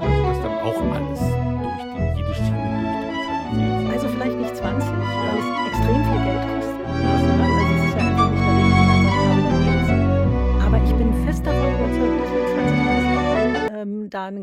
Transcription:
<<
  \new Staff \with { instrumentName = "Violin section" } { \time 3/4 \key a \major \tempo 4 = 158 b'4 cis''4 b'4 | e''4 gis''8 fis''8 e''8 d''8 | e''8 gis''8 a''4 b''8 a''8 | fis''4 d''4 r8 e''8 |
eis''8 a''8 b''4 cis'''8 b''8 | a''4 fis''4 r4 | \key b \minor g''4. b''8 cis'''8 cis'''8 | e'''8 d'''8 cis'''2 |
b''8 a''8 g''8 fis''8 e''8 cis''8 | b'2 r4 | d''8 cis''8 b'4 b'4 | fis''4. d''8 e''8 fis''8 | }
  \new Staff \with { instrumentName = "Violin section" } { \time 3/4 \key a \major << { gis'8 fis'8 e'4 d'8 cis'8 | b2 r4 | e''2. | d''2.~ |
d''2. | cis''2. | \key b \minor cis''2 cis''4 | fis''4 fis''2 |
d''4 c''4 cis''4 | b'2~ b'8 r8 | b'2.~ | b'2. | } \\ { r2. | r2. | a8 cis'8 e'8 a'8 e'8 cis'8 | d'8 fis'8 a'8 b'8 a'8 fis'8 |
b8 d'8 eis'8 gis'8 eis'8 d'8 | a8 cis'8 e'8 cis'8 a8 cis'8 | g'2 g'4 | fis'4 fis'2 |
g'4 g'4 fis'4 | fis'2~ fis'8 r8 | b8 d'8 b8 d'8 b8 d'8 | b8 d'8 b8 d'8 b8 d'8 | } >> }
  \new Staff \with { instrumentName = "Viola section" } { \time 3/4 \key a \major << { r4 cis'4 b4 | r4 b4 b4 | e'2. | fis'2. |
eis'2. | e'2. | \key b \minor e'2 e'4 | e'4 e'2 |
d'4 e'4 cis'4 | d'2~ d'8 r8 | b2.~ | b2. | } \\ { r4 a4 fis4 | r4 a4 gis4 | cis'2. | b2.~ |
b2. | cis'2. | cis'2 cis'4 | ais4 ais2 |
b4 c'4 ais4 | b2~ b8 r8 | fis2.~ | fis2. | } >> }
  \new Staff \with { instrumentName = "Cello section" } { \clef bass \time 3/4 \key a \major cis,4 r4 d,4 | e,4 r4 e,4 | a,4 r2 | a,4 r2 |
gis,4 r2 | a,4 r2 | \key b \minor e,2. | fis,2. |
g,4 e,4 fis,4 | b,4 b,8 d8 e4 | fis'4 e'4 d'4~ | d'4 fis'4 a'4 | }
  \new Staff \with { instrumentName = "Double bass section" } { \clef bass \time 3/4 \key a \major cis,4 r4 d,4 | e,,4 r4 e,,4 | a,,4 r2 | a,,4 r2 |
gis,,4 r2 | a,,4 r2 | \key b \minor e,,2. | fis,,2. |
g,,4 e,,4 fis,,4 | b,,2~ b,,8 r8 | b,,4 r2 | d,4 r2 | }
>>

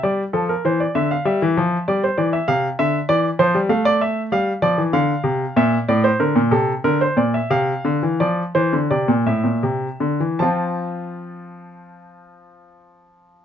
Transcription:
<<
  \new Staff \with { instrumentName = "Grand piano" } { \time 4/4 \key f \mixolydian \tempo 4 = 94 d''8 a'16 bes'16 c''16 d''16 e''16 f''16 e''4 d''16 c''16 d''16 e''16 | f''8 e''8 d''8 c''8 f''16 d''16 e''8 f''8 d''8 | \key f \major f''4 e''8 d''16 c''16 bes'8 a'8 bes'16 c''16 d''16 e''16 | f''4 d''8 c''8 d''8 e''4. |
<c' f' a''>1 | }
  \new Staff \with { instrumentName = "Grand piano" } { \clef bass \time 4/4 \key f \mixolydian g8 f8 e8 d8 g16 e16 f8 g8 e8 | c8 d8 e8 f16 g16 a4 g8 f16 e16 | \key f \major d8 c8 bes,8 a,8 d16 bes,16 c8 d8 bes,8 | c8 d16 e16 f8 e16 d16 c16 bes,16 a,16 bes,16 c8 d16 e16 |
f1 | }
>>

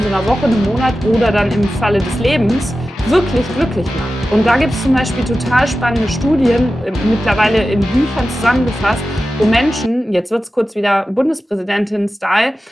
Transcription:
<<
  \new Staff \with { instrumentName = "Distorted electric guitar" } { \clef bass \time 4/4 \key e \minor \tempo 4 = 121 <c g c'>8 <e, b, e>8. <e, b,>16 <a, e>16 <e, b,>16 <e, b,>16 <b, fis>16 <e, b,>16 <e, b,>16 <e, b,>16 <e, b,>16 <e, b,>8 | <e, b,>16 <e, b,>16 <e, b,>8 <fis, cis>16 <e, b,>8 r16 <g, d g>8. <e, b, e>8 <e, b,>8 <c g c'>16~ | <c g c'>8 <e, b, e>8. <e, b,>16 <a, e>16 <e, b,>16 <e, b,>16 <b, fis>16 <e, b,>16 <e, b,>16 <e, b,>16 <e, b,>16 <e, b,>8 | <e, b,>16 <e, b,>16 <e, b,>8 <fis, cis>16 <e, b,>8 r16 <g, d g>8. <e, b, e>8 <e, b,>8 <c g c'>16~ |
<c g c'>8 <e, b, e>8. <e, b,>16 <b, fis>16 <c g>16 <fis, cis fis>8 <d a d'>8 <e, b,>16 <d a d'>8. | }
  \new Staff \with { instrumentName = "Distorted electric guitar" } { \clef bass \time 4/4 \key e \minor <c g c'>8 <e, b, e>8. <e, b,>16 <a, e>16 <e, b,>16 <e, b,>16 <b, fis>16 <e, b,>16 <e, b,>16 <e, b,>16 <e, b,>16 <e, b,>8 | <e, b,>16 <e, b,>16 <e, b,>8 <fis, cis>16 <e, b,>8 r16 <g, d g>8. <e, b, e>8 <e, b,>8 <c g c'>16~ | <c g c'>8 <e, b, e>8. <e, b,>16 <a, e>16 <e, b,>16 <e, b,>16 <b, fis>16 <e, b,>16 <e, b,>16 <e, b,>16 <e, b,>16 <e, b,>8 | <e, b,>16 <e, b,>16 <e, b,>8 <fis, cis>16 <e, b,>8 r16 <g, d g>8. <e, b, e>8 <e, b,>8 <c g c'>16~ |
<c g c'>8 <e, b, e>8. <e, b,>16 <b, fis>16 <c g>16 <fis, cis fis>8 <d a d'>8 <e, b,>16 <d a d'>8. | }
  \new Staff \with { instrumentName = "Distorted electric guitar" } { \clef bass \time 4/4 \key e \minor <c g c'>8 <e, b, e>8. <e, b,>16 <a, e>16 <e, b,>16 <e, b,>16 <b, fis>16 <e, b,>16 <e, b,>16 <e, b,>16 <e, b,>16 <e, b,>8 | <e, b,>16 <e, b,>16 <e, b,>8 <fis, cis>16 <e, b,>8 r16 <g, d g>8. <e, b, e>8 <e, b,>8 <c g c'>16~ | <c g c'>8 <e, b, e>8. <e, b,>16 <a, e>16 <e, b,>16 <e, b,>16 <b, fis>16 <e, b,>16 <e, b,>16 <e, b,>16 <e, b,>16 <e, b,>8 | <e, b,>16 <e, b,>16 <e, b,>8 <fis, cis>16 <e, b,>8 r16 <g, d g>8. <e, b, e>8 <e, b,>8 <c g c'>16~ |
<c g c'>8 <e, b, e>8. <e, b,>16 <b, fis>16 <c g>16 <fis, cis fis>8 <d a d'>8 <e, b,>16 <d a d'>8. | }
  \new Staff \with { instrumentName = "Picked electric bass" } { \clef bass \time 4/4 \key e \minor c,8 e,,8. e,,16 a,,16 e,,16 e,,16 b,,16 e,,16 e,,16 e,,16 e,,16 e,,8 | e,,16 e,,16 e,,8 fis,,16 e,,8 r16 g,,8. e,,8 e,,8 c,16~ | c,8 e,,8. e,,16 a,,16 e,,16 e,,16 b,,16 e,,16 e,,16 e,,16 e,,16 e,,8 | e,,16 e,,16 e,,8 fis,,16 e,,8 r16 g,,8. e,,8 e,,8 c,16~ |
c,8 e,,8. e,,16 b,,16 c,16 fis,,8 d,8 e,,16 d,8. | }
  \new DrumStaff \with { instrumentName = "Drums" } \drummode { \time 4/4 <cymc bd>8 bd8 <cymc sn>16 bd16 bd16 bd16 <cymc bd>16 bd16 bd16 bd16 <cymc sn>16 bd16 bd8 | <cymc bd>16 bd16 bd8 <cymc sn>16 bd8. <cymc bd>8. bd16 <cymc sn>16 bd8 bd16 | <cymc bd>8 bd8 <cymc sn>16 bd16 bd16 bd16 <cymc bd>16 bd16 bd16 bd16 <cymc sn>16 bd16 bd8 | <cymc bd>16 bd16 bd8 <cymc sn>16 bd8. <cymc bd>8. bd16 <cymc sn>16 bd8 bd16 |
<cymc bd>8 bd8 <cymc sn>16 bd16 bd16 bd16 <cymc bd>8 bd8 <cymc sn>16 bd8. | }
>>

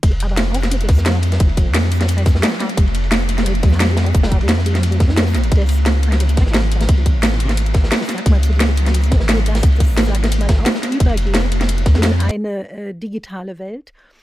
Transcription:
<<
  \new Staff \with { instrumentName = "Sub bass" } { \clef bass \time 4/4 \key des \lydian \tempo 4 = 175 f,,2~ f,,8 f,4. | f,,8. f,2~ f,16 r4 | f,,2~ f,,8 f,4. | f,,8. f,2~ f,8. bes,,16 g,,16 |
des,2~ des,8 aes,,4. | des,8. aes,,2~ aes,,16 r4 | des,2~ des,8 aes,,4. | des,8. aes,,4.~ aes,,16 aes,,8 r4 |
f,,2~ f,,8 f,4. | }
  \new DrumStaff \with { instrumentName = "Drums" } \drummode { \time 4/4 <hh bd cymr>16 cymr16 <hh cymr>16 cymr16 <hh cymr sn>8 <hh cymr>16 <hh sn>16 <hh cymr>16 hh16 <hh bd cymr sn>16 sn16 <hh cymr sn>16 cymr16 <hh cymr>16 <hh sn>16 | <hh bd cymr>16 cymr16 <hh bd cymr>8 <hh cymr sn>16 sn16 <hh cymr>16 <hh sn>16 <hh cymr>16 hh16 <hh bd cymr sn>16 sn16 <hh cymr sn>16 sn16 <hh cymr sn>16 <hh cymr>16 | <hh bd cymr>16 cymr16 <hh cymr>16 cymr16 <hh cymr sn>8 <hh cymr>16 <hh sn>16 <hh cymr>16 hh16 <hh bd cymr sn>16 sn16 <hh cymr sn>16 cymr16 <hh cymr sn>16 hh16 | <hh bd cymr>16 <cymr sn>16 <hh bd>16 cymr16 <hh cymr sn>16 sn16 <hh cymr>16 <hh sn>16 <hh cymr>16 hh16 <hh bd cymr sn>16 sn16 <hh cymr sn>16 sn16 <hh cymr sn>16 <hh cymr>16 |
<hh bd cymr>16 cymr16 <hh cymr>16 cymr16 <hh cymr sn>8 <hh cymr>16 <hh sn>16 <hh cymr>16 hh16 <hh bd cymr sn>16 sn16 <hh cymr sn>16 cymr16 <hh cymr>16 <hh sn>16 | <hh bd cymr>16 cymr16 <hh bd cymr>8 <hh cymr sn>16 sn16 <hh cymr>16 <hh sn>16 <hh cymr>16 hh16 <hh bd cymr sn>16 sn16 <hh cymr sn>16 sn16 <hh cymr sn>16 <hh cymr>16 | <hh bd cymr>16 cymr16 <hh cymr>16 cymr16 <hh cymr sn>8 <hh cymr>16 <hh sn>16 <hh cymr>16 hh16 <hh bd cymr sn>16 sn16 <hh cymr sn>16 cymr16 <hh cymr>16 <hh sn>16 | <hh bd cymr>16 cymr16 <hh bd cymr>8 <hh cymr sn>16 sn16 <hh cymr>16 <hh sn>16 <hh cymr>16 hh16 <hh bd cymr sn>8 <hh cymr sn>16 sn16 <hh cymr sn>16 <hh cymr>16 |
<hh bd cymr>16 cymr16 <hh cymr>16 cymr16 <hh cymr sn>8 <hh cymr>16 <hh sn>16 <hh cymr>16 hh16 <hh bd cymr sn>16 sn16 <hh cymr sn>16 cymr16 <hh cymr>8 | }
>>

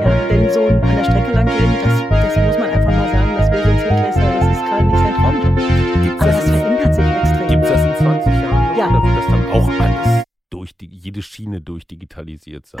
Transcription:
<<
  \new Staff \with { instrumentName = "Soft synth lead" } { \time 4/4 \key bes \minor \tempo 4 = 117 des''4. f''2 r8 | ees''8 ees''4 f''4 ees''4 ges''8 | f''8 a''8 a''2 r4 | ees''8 ees''4 f''4 ees''4 f''8~ |
f''8 aes''8 bes''4 r4 f''4 | }
  \new Staff \with { instrumentName = "Analog polysynth" } { \time 4/4 \key bes \minor <des' f' bes'>4~ <des' f' bes'>16 r16 <des' f' bes'>4 r16 <des' f' bes'>4 r16 | <ees' aes' bes'>4~ <ees' aes' bes'>16 r16 <ees' aes' bes'>4 r16 <ees' aes' bes'>4 r16 | <c' f' a'>4~ <c' f' a'>16 r16 <c' f' a'>4 r16 <c' f' a'>4 r16 | <ees' ges' bes'>4~ <ees' ges' bes'>16 r16 <ees' ges' bes'>4 r16 <ees' ges' bes'>4 r16 |
<des' f' bes'>4~ <des' f' bes'>16 r16 <des' f' bes'>4 r16 <des' f' bes'>4 r16 | }
  \new Staff \with { instrumentName = "Fingered electric bass" } { \clef bass \time 4/4 \key bes \minor bes,,16 r16 bes,,16 r8 bes,,16 bes,,16 r16 bes,,16 r16 bes,,16 r16 bes,,16 r16 bes,16 r16 | aes,,16 r16 aes,,16 r8 aes,,16 aes,,16 r16 aes,,16 r16 aes,,16 r16 aes,,16 r16 aes,16 r16 | f,,16 r16 f,,16 r8 f,,16 f,,16 r16 f,,16 r16 f,,16 r16 f,,16 r16 f,16 r16 | ees,16 r16 ees,16 r8 ees,16 ees,16 r16 ees,16 r16 ees,16 r16 ees,16 r16 ees16 r16 |
bes,,16 r16 bes,,16 r8 bes,,16 bes,,16 r16 bes,,16 r16 bes,,16 r16 bes,,16 r16 bes,16 r16 | }
>>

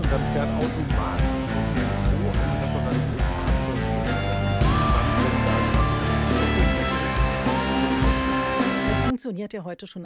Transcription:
<<
  \new Staff \with { instrumentName = "Harmonica" } { \time 4/4 \key d \minor \tempo 4 = 105 r1 | r2. f''4 | d''4 c''4 d''4 e''4 | c''4 bes'4 c''4 e''4 | }
  \new Staff \with { instrumentName = "Tonewheel organ" } { \time 4/4 \key d \minor r1 | r1 | <a d' f' d''>2.~ <a d' f' d''>8 <g c' e' c''>8~ | <g c' e' c''>1 | }
  \new Staff \with { instrumentName = "Overdriven electric guitar" } { \clef bass \time 4/4 \key d \minor d,4 d,8 f,8 c8 a,8 g,4 | d,4 d,8 f,8 c8 a,8 g,4 | <d, a, d>8 <d, a, d>8 <d, a, d>8 <d, a, d>8 <d, a, d>8 <d, a, d>8 <d, a, d>8 <c g c'>8 | <c g c'>8 <c g c'>8 <c g c'>8 <c g c'>8 <c g c'>8 <c g c'>8 <c g c'>8 <c g c'>8 | }
  \new Staff \with { instrumentName = "Overdriven electric guitar" } { \clef bass \time 4/4 \key d \minor d,4 d,8 f,8 c8 a,8 g,4 | d,4 d,8 f,8 c8 a,8 g,4 | <d, a, d>8 <d, a, d>8 <d, a, d>8 <d, a, d>8 <d, a, d>8 <d, a, d>8 <d, a, d>8 <c g c'>8 | <c g c'>8 <c g c'>8 <c g c'>8 <c g c'>8 <c g c'>8 <c g c'>8 <c g c'>8 <c g c'>8 | }
  \new Staff \with { instrumentName = "Fingered electric bass" } { \clef bass \time 4/4 \key d \minor d,,4 d,,8 f,,8 c,8 a,,8 g,,4 | d,,4 d,,8 f,,8 c,8 a,,8 g,,4 | d,,8 d,,4. d,,8 d,,4 c,8~ | c,8 c,4. c,8 r4 g,,8 | }
  \new DrumStaff \with { instrumentName = "Drums" } \drummode { \time 4/4 <hho bd>8 hho8 <hho sn>16 sn16 <hho bd>8 <hho bd>8 hho8 <hho sn>16 sn16 <hho bd>8 | <hho bd>8 hho8 <hho sn>16 sn16 <hho bd>8 <hho bd>8 hho8 sn8 toml16 tomfh16 | <cymc bd>8 <cymc bd>8 <cymc sn>8 cymc16 sn16 <cymc bd>8 cymc8 <cymc sn>8 <cymc bd>16 sn16 | cymc8 <cymc bd>8 <cymc sn>8 cymc16 sn16 <cymc bd>8 cymc8 <cymc sn>8 cymc16 sn16 | }
>>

